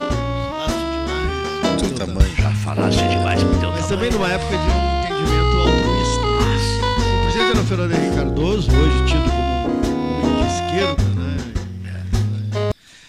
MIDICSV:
0, 0, Header, 1, 6, 480
1, 0, Start_track
1, 0, Tempo, 573066
1, 81, Time_signature, 4, 2, 24, 8
1, 10651, End_track
2, 0, Start_track
2, 0, Title_t, "Tenor saxophone"
2, 0, Program_c, 0, 66
2, 0, Note_on_c, 0, 62, 106
2, 118, Note_on_c, 0, 61, 91
2, 130, Note_off_c, 0, 62, 0
2, 431, Note_on_c, 0, 63, 99
2, 443, Note_off_c, 0, 61, 0
2, 580, Note_on_c, 0, 64, 94
2, 593, Note_off_c, 0, 63, 0
2, 898, Note_off_c, 0, 64, 0
2, 906, Note_on_c, 0, 66, 94
2, 1072, Note_on_c, 0, 67, 107
2, 1085, Note_off_c, 0, 66, 0
2, 1367, Note_off_c, 0, 67, 0
2, 1372, Note_on_c, 0, 64, 100
2, 1463, Note_off_c, 0, 64, 0
2, 2489, Note_on_c, 0, 65, 94
2, 2789, Note_off_c, 0, 65, 0
2, 2816, Note_on_c, 0, 62, 92
2, 2985, Note_on_c, 0, 63, 98
2, 2997, Note_off_c, 0, 62, 0
2, 3299, Note_off_c, 0, 63, 0
2, 3313, Note_on_c, 0, 54, 72
2, 3461, Note_on_c, 0, 58, 85
2, 3474, Note_off_c, 0, 54, 0
2, 3776, Note_off_c, 0, 58, 0
2, 3787, Note_on_c, 0, 63, 96
2, 3937, Note_on_c, 0, 65, 99
2, 3950, Note_off_c, 0, 63, 0
2, 4254, Note_off_c, 0, 65, 0
2, 4270, Note_on_c, 0, 67, 99
2, 4430, Note_on_c, 0, 68, 105
2, 4442, Note_off_c, 0, 67, 0
2, 4740, Note_off_c, 0, 68, 0
2, 4748, Note_on_c, 0, 70, 112
2, 4912, Note_on_c, 0, 71, 114
2, 4925, Note_off_c, 0, 70, 0
2, 5224, Note_on_c, 0, 68, 105
2, 5237, Note_off_c, 0, 71, 0
2, 5393, Note_on_c, 0, 70, 92
2, 5406, Note_off_c, 0, 68, 0
2, 5701, Note_off_c, 0, 70, 0
2, 5715, Note_on_c, 0, 71, 120
2, 5874, Note_on_c, 0, 70, 106
2, 5887, Note_off_c, 0, 71, 0
2, 6182, Note_off_c, 0, 70, 0
2, 6196, Note_on_c, 0, 66, 112
2, 6278, Note_off_c, 0, 66, 0
2, 7314, Note_on_c, 0, 66, 97
2, 7600, Note_off_c, 0, 66, 0
2, 7626, Note_on_c, 0, 64, 103
2, 7786, Note_on_c, 0, 65, 110
2, 7799, Note_off_c, 0, 64, 0
2, 8098, Note_off_c, 0, 65, 0
2, 8105, Note_on_c, 0, 56, 77
2, 8270, Note_on_c, 0, 59, 93
2, 8283, Note_off_c, 0, 56, 0
2, 8582, Note_on_c, 0, 63, 99
2, 8595, Note_off_c, 0, 59, 0
2, 8733, Note_on_c, 0, 65, 109
2, 8745, Note_off_c, 0, 63, 0
2, 9044, Note_off_c, 0, 65, 0
2, 9049, Note_on_c, 0, 61, 103
2, 9139, Note_off_c, 0, 61, 0
2, 10511, Note_on_c, 0, 56, 92
2, 10651, Note_off_c, 0, 56, 0
2, 10651, End_track
3, 0, Start_track
3, 0, Title_t, "Upright piano"
3, 0, Program_c, 1, 0
3, 0, Note_on_c, 1, 53, 70
3, 0, Note_on_c, 1, 56, 64
3, 0, Note_on_c, 1, 60, 66
3, 0, Note_on_c, 1, 63, 67
3, 0, Note_on_c, 1, 67, 74
3, 86, Note_off_c, 1, 53, 0
3, 90, Note_off_c, 1, 56, 0
3, 92, Note_off_c, 1, 60, 0
3, 93, Note_off_c, 1, 63, 0
3, 94, Note_off_c, 1, 67, 0
3, 1371, Note_on_c, 1, 55, 67
3, 1371, Note_on_c, 1, 58, 68
3, 1372, Note_on_c, 1, 52, 76
3, 1375, Note_on_c, 1, 61, 68
3, 1376, Note_on_c, 1, 63, 76
3, 1507, Note_off_c, 1, 52, 0
3, 1507, Note_off_c, 1, 55, 0
3, 1507, Note_off_c, 1, 58, 0
3, 1509, Note_off_c, 1, 61, 0
3, 1509, Note_off_c, 1, 63, 0
3, 2322, Note_on_c, 1, 56, 71
3, 2322, Note_on_c, 1, 58, 71
3, 2325, Note_on_c, 1, 54, 78
3, 2331, Note_on_c, 1, 63, 85
3, 2332, Note_on_c, 1, 59, 73
3, 2771, Note_off_c, 1, 56, 0
3, 2771, Note_off_c, 1, 58, 0
3, 2773, Note_off_c, 1, 54, 0
3, 2776, Note_off_c, 1, 59, 0
3, 2776, Note_off_c, 1, 63, 0
3, 2801, Note_on_c, 1, 54, 71
3, 2803, Note_on_c, 1, 56, 66
3, 2805, Note_on_c, 1, 58, 68
3, 2812, Note_on_c, 1, 59, 64
3, 2815, Note_on_c, 1, 61, 79
3, 2941, Note_off_c, 1, 54, 0
3, 2942, Note_off_c, 1, 56, 0
3, 2943, Note_off_c, 1, 58, 0
3, 2946, Note_off_c, 1, 59, 0
3, 2948, Note_off_c, 1, 61, 0
3, 4723, Note_on_c, 1, 56, 63
3, 4726, Note_on_c, 1, 53, 66
3, 4730, Note_on_c, 1, 59, 60
3, 4735, Note_on_c, 1, 61, 59
3, 4738, Note_on_c, 1, 63, 75
3, 5325, Note_off_c, 1, 56, 0
3, 5327, Note_off_c, 1, 53, 0
3, 5329, Note_off_c, 1, 59, 0
3, 5331, Note_off_c, 1, 61, 0
3, 5332, Note_off_c, 1, 63, 0
3, 6636, Note_on_c, 1, 56, 65
3, 6640, Note_on_c, 1, 54, 74
3, 6643, Note_on_c, 1, 61, 68
3, 6646, Note_on_c, 1, 65, 81
3, 6647, Note_on_c, 1, 58, 71
3, 7242, Note_off_c, 1, 56, 0
3, 7243, Note_off_c, 1, 54, 0
3, 7245, Note_off_c, 1, 61, 0
3, 7246, Note_off_c, 1, 65, 0
3, 7247, Note_off_c, 1, 58, 0
3, 8077, Note_on_c, 1, 51, 72
3, 8078, Note_on_c, 1, 56, 67
3, 8081, Note_on_c, 1, 61, 73
3, 8082, Note_on_c, 1, 59, 72
3, 8089, Note_on_c, 1, 65, 82
3, 8527, Note_off_c, 1, 51, 0
3, 8528, Note_off_c, 1, 56, 0
3, 8529, Note_off_c, 1, 61, 0
3, 8530, Note_off_c, 1, 59, 0
3, 8533, Note_off_c, 1, 65, 0
3, 8565, Note_on_c, 1, 51, 77
3, 8568, Note_on_c, 1, 59, 74
3, 8569, Note_on_c, 1, 61, 66
3, 8570, Note_on_c, 1, 56, 71
3, 8576, Note_on_c, 1, 63, 82
3, 8702, Note_off_c, 1, 51, 0
3, 8703, Note_off_c, 1, 59, 0
3, 8704, Note_off_c, 1, 56, 0
3, 8704, Note_off_c, 1, 61, 0
3, 8707, Note_off_c, 1, 63, 0
3, 10651, End_track
4, 0, Start_track
4, 0, Title_t, "Upright bass"
4, 0, Program_c, 2, 32
4, 81, Note_on_c, 2, 34, 83
4, 385, Note_off_c, 2, 34, 0
4, 562, Note_on_c, 2, 37, 84
4, 1027, Note_off_c, 2, 37, 0
4, 1036, Note_on_c, 2, 39, 81
4, 1504, Note_off_c, 2, 39, 0
4, 1517, Note_on_c, 2, 40, 87
4, 1822, Note_off_c, 2, 40, 0
4, 1996, Note_on_c, 2, 44, 84
4, 2463, Note_off_c, 2, 44, 0
4, 2475, Note_on_c, 2, 42, 93
4, 2942, Note_off_c, 2, 42, 0
4, 2950, Note_on_c, 2, 41, 83
4, 3419, Note_off_c, 2, 41, 0
4, 3431, Note_on_c, 2, 39, 100
4, 3900, Note_off_c, 2, 39, 0
4, 3914, Note_on_c, 2, 37, 87
4, 4220, Note_off_c, 2, 37, 0
4, 4393, Note_on_c, 2, 35, 93
4, 4860, Note_off_c, 2, 35, 0
4, 4872, Note_on_c, 2, 34, 84
4, 5340, Note_off_c, 2, 34, 0
4, 5356, Note_on_c, 2, 32, 94
4, 5821, Note_off_c, 2, 32, 0
4, 5834, Note_on_c, 2, 30, 87
4, 6139, Note_off_c, 2, 30, 0
4, 6315, Note_on_c, 2, 33, 95
4, 6619, Note_off_c, 2, 33, 0
4, 6790, Note_on_c, 2, 34, 82
4, 7258, Note_off_c, 2, 34, 0
4, 7269, Note_on_c, 2, 36, 97
4, 7738, Note_off_c, 2, 36, 0
4, 7757, Note_on_c, 2, 37, 86
4, 8061, Note_off_c, 2, 37, 0
4, 8229, Note_on_c, 2, 39, 95
4, 8698, Note_off_c, 2, 39, 0
4, 8715, Note_on_c, 2, 41, 79
4, 9182, Note_off_c, 2, 41, 0
4, 9196, Note_on_c, 2, 43, 95
4, 9348, Note_off_c, 2, 43, 0
4, 9348, Note_on_c, 2, 41, 63
4, 9505, Note_off_c, 2, 41, 0
4, 9510, Note_on_c, 2, 37, 68
4, 9662, Note_off_c, 2, 37, 0
4, 9673, Note_on_c, 2, 42, 81
4, 10142, Note_off_c, 2, 42, 0
4, 10157, Note_on_c, 2, 44, 86
4, 10624, Note_off_c, 2, 44, 0
4, 10651, End_track
5, 0, Start_track
5, 0, Title_t, "Muted upright bass strokes"
5, 403, Note_on_c, 9, 29, 41
5, 487, Note_off_c, 9, 29, 0
5, 1842, Note_on_c, 9, 29, 41
5, 1926, Note_off_c, 9, 29, 0
5, 4245, Note_on_c, 9, 29, 42
5, 4328, Note_off_c, 9, 29, 0
5, 6164, Note_on_c, 9, 29, 43
5, 6248, Note_off_c, 9, 29, 0
5, 6648, Note_on_c, 9, 29, 45
5, 6732, Note_off_c, 9, 29, 0
5, 8090, Note_on_c, 9, 29, 41
5, 8174, Note_off_c, 9, 29, 0
5, 10651, End_track
6, 0, Start_track
6, 0, Title_t, "Drums"
6, 83, Note_on_c, 9, 36, 27
6, 84, Note_on_c, 9, 25, 45
6, 84, Note_on_c, 9, 38, 48
6, 167, Note_off_c, 9, 36, 0
6, 168, Note_off_c, 9, 38, 0
6, 562, Note_on_c, 9, 36, 23
6, 568, Note_on_c, 9, 38, 70
6, 570, Note_on_c, 9, 44, 64
6, 646, Note_off_c, 9, 36, 0
6, 652, Note_off_c, 9, 38, 0
6, 653, Note_off_c, 9, 44, 0
6, 890, Note_on_c, 9, 38, 43
6, 974, Note_off_c, 9, 38, 0
6, 1207, Note_on_c, 9, 38, 60
6, 1291, Note_off_c, 9, 38, 0
6, 1363, Note_on_c, 9, 38, 86
6, 1447, Note_off_c, 9, 38, 0
6, 1527, Note_on_c, 9, 38, 55
6, 1529, Note_on_c, 9, 44, 56
6, 1611, Note_off_c, 9, 38, 0
6, 1613, Note_off_c, 9, 44, 0
6, 1844, Note_on_c, 9, 36, 73
6, 1845, Note_on_c, 9, 49, 75
6, 1927, Note_off_c, 9, 36, 0
6, 1929, Note_off_c, 9, 49, 0
6, 1996, Note_on_c, 9, 36, 23
6, 1998, Note_off_c, 9, 25, 0
6, 1998, Note_on_c, 9, 25, 58
6, 1998, Note_on_c, 9, 38, 49
6, 2079, Note_off_c, 9, 36, 0
6, 2081, Note_off_c, 9, 38, 0
6, 2476, Note_on_c, 9, 36, 27
6, 2479, Note_on_c, 9, 38, 66
6, 2480, Note_on_c, 9, 44, 58
6, 2559, Note_off_c, 9, 36, 0
6, 2563, Note_off_c, 9, 38, 0
6, 2564, Note_off_c, 9, 44, 0
6, 2801, Note_on_c, 9, 38, 43
6, 2885, Note_off_c, 9, 38, 0
6, 2952, Note_off_c, 9, 25, 0
6, 2952, Note_on_c, 9, 25, 49
6, 2952, Note_on_c, 9, 38, 45
6, 2953, Note_on_c, 9, 36, 22
6, 3035, Note_off_c, 9, 38, 0
6, 3037, Note_off_c, 9, 36, 0
6, 3435, Note_on_c, 9, 36, 20
6, 3436, Note_on_c, 9, 38, 65
6, 3437, Note_on_c, 9, 44, 65
6, 3519, Note_off_c, 9, 36, 0
6, 3519, Note_off_c, 9, 38, 0
6, 3521, Note_off_c, 9, 44, 0
6, 3766, Note_on_c, 9, 38, 41
6, 3850, Note_off_c, 9, 38, 0
6, 3916, Note_on_c, 9, 36, 27
6, 3918, Note_off_c, 9, 25, 0
6, 3918, Note_on_c, 9, 25, 50
6, 3918, Note_on_c, 9, 38, 48
6, 4000, Note_off_c, 9, 36, 0
6, 4002, Note_off_c, 9, 38, 0
6, 4397, Note_on_c, 9, 36, 20
6, 4399, Note_on_c, 9, 38, 68
6, 4401, Note_on_c, 9, 44, 66
6, 4481, Note_off_c, 9, 36, 0
6, 4483, Note_off_c, 9, 38, 0
6, 4485, Note_off_c, 9, 44, 0
6, 4729, Note_on_c, 9, 38, 43
6, 4813, Note_off_c, 9, 38, 0
6, 4878, Note_on_c, 9, 36, 24
6, 4881, Note_off_c, 9, 25, 0
6, 4881, Note_on_c, 9, 25, 52
6, 4881, Note_on_c, 9, 38, 46
6, 4962, Note_off_c, 9, 36, 0
6, 4965, Note_off_c, 9, 38, 0
6, 5355, Note_on_c, 9, 38, 60
6, 5356, Note_on_c, 9, 36, 23
6, 5357, Note_on_c, 9, 44, 64
6, 5439, Note_off_c, 9, 38, 0
6, 5440, Note_off_c, 9, 36, 0
6, 5441, Note_off_c, 9, 44, 0
6, 5688, Note_on_c, 9, 38, 40
6, 5772, Note_off_c, 9, 38, 0
6, 5836, Note_on_c, 9, 36, 20
6, 5842, Note_off_c, 9, 25, 0
6, 5842, Note_on_c, 9, 25, 50
6, 5842, Note_on_c, 9, 38, 49
6, 5920, Note_off_c, 9, 36, 0
6, 5925, Note_off_c, 9, 38, 0
6, 6314, Note_on_c, 9, 38, 67
6, 6315, Note_on_c, 9, 36, 25
6, 6315, Note_on_c, 9, 44, 68
6, 6397, Note_off_c, 9, 38, 0
6, 6399, Note_off_c, 9, 36, 0
6, 6399, Note_off_c, 9, 44, 0
6, 6476, Note_on_c, 9, 38, 29
6, 6560, Note_off_c, 9, 38, 0
6, 6636, Note_on_c, 9, 38, 46
6, 6641, Note_off_c, 9, 38, 0
6, 6641, Note_on_c, 9, 38, 41
6, 6725, Note_off_c, 9, 38, 0
6, 6795, Note_on_c, 9, 36, 28
6, 6798, Note_off_c, 9, 25, 0
6, 6798, Note_on_c, 9, 25, 47
6, 6798, Note_on_c, 9, 38, 45
6, 6879, Note_off_c, 9, 36, 0
6, 6882, Note_off_c, 9, 38, 0
6, 7121, Note_on_c, 9, 38, 41
6, 7205, Note_off_c, 9, 38, 0
6, 7273, Note_on_c, 9, 36, 21
6, 7276, Note_on_c, 9, 38, 60
6, 7277, Note_on_c, 9, 44, 55
6, 7357, Note_off_c, 9, 36, 0
6, 7360, Note_off_c, 9, 38, 0
6, 7361, Note_off_c, 9, 44, 0
6, 7755, Note_on_c, 9, 36, 25
6, 7757, Note_off_c, 9, 25, 0
6, 7757, Note_on_c, 9, 25, 51
6, 7757, Note_on_c, 9, 38, 49
6, 7839, Note_off_c, 9, 36, 0
6, 7841, Note_off_c, 9, 38, 0
6, 8232, Note_on_c, 9, 38, 67
6, 8234, Note_on_c, 9, 36, 25
6, 8234, Note_on_c, 9, 44, 69
6, 8316, Note_off_c, 9, 38, 0
6, 8317, Note_off_c, 9, 44, 0
6, 8318, Note_off_c, 9, 36, 0
6, 8564, Note_on_c, 9, 38, 42
6, 8648, Note_off_c, 9, 38, 0
6, 8716, Note_on_c, 9, 36, 22
6, 8720, Note_off_c, 9, 25, 0
6, 8720, Note_on_c, 9, 25, 50
6, 8720, Note_on_c, 9, 38, 46
6, 8800, Note_off_c, 9, 36, 0
6, 8804, Note_off_c, 9, 38, 0
6, 9196, Note_on_c, 9, 36, 20
6, 9198, Note_on_c, 9, 38, 63
6, 9200, Note_on_c, 9, 44, 52
6, 9280, Note_off_c, 9, 36, 0
6, 9282, Note_off_c, 9, 38, 0
6, 9283, Note_off_c, 9, 44, 0
6, 9528, Note_on_c, 9, 38, 43
6, 9612, Note_off_c, 9, 38, 0
6, 9676, Note_on_c, 9, 36, 26
6, 9677, Note_off_c, 9, 25, 0
6, 9677, Note_on_c, 9, 25, 43
6, 9677, Note_on_c, 9, 38, 45
6, 9760, Note_off_c, 9, 36, 0
6, 9761, Note_off_c, 9, 38, 0
6, 10158, Note_on_c, 9, 36, 19
6, 10159, Note_on_c, 9, 38, 60
6, 10161, Note_on_c, 9, 44, 51
6, 10242, Note_off_c, 9, 36, 0
6, 10243, Note_off_c, 9, 38, 0
6, 10244, Note_off_c, 9, 44, 0
6, 10483, Note_on_c, 9, 38, 35
6, 10567, Note_off_c, 9, 38, 0
6, 10651, Note_off_c, 9, 25, 0
6, 10651, End_track
0, 0, End_of_file